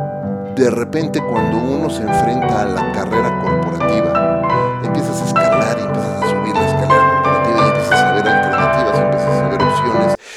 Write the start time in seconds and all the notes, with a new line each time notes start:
Already playing: G2 D3 G3 B3 F#5 G5
0.23 G2
0.61 D3 G3 B3
0.99 D3 G3 B3
1.18 B4 B5
1.36 E2 A4 A5
1.72 E3 G3 B3
2.08 E3 G3 B3 G4 G5
2.42 D#2 F#4 F#5
2.78 F#3 A3 B3 A4 A5
3.12 F#3 A3 B3 B4 B5
3.46 E2 B4 B5
3.80 E3 G3 B3 D5 D6
4.15 E3 G3 B3 E5 E6
4.43 C6
4.50 B2 B4 B5
4.84 E3 G3 B3
5.20 E3 G3 B3
5.36 E5 E6
5.52 G1 D5 D6
5.88 D3 G3 B3
6.22 D3 G3 B3 B4 B5
6.55 F#1 A4 A5
6.90 D3 A3 C4 C5 C6
7.25 D3 A3 C4 D5 D6
7.58 G1 D5 D6
7.92 D3 G3 B3 F#5 F#6
8.26 D3 G3 B3 G5 G6
8.53 E6
8.58 D2 D5 D6
8.93 D3 G3 B3
9.26 D3 G3 B3
9.60 G1 B4 B5
9.93 F3 G3 D4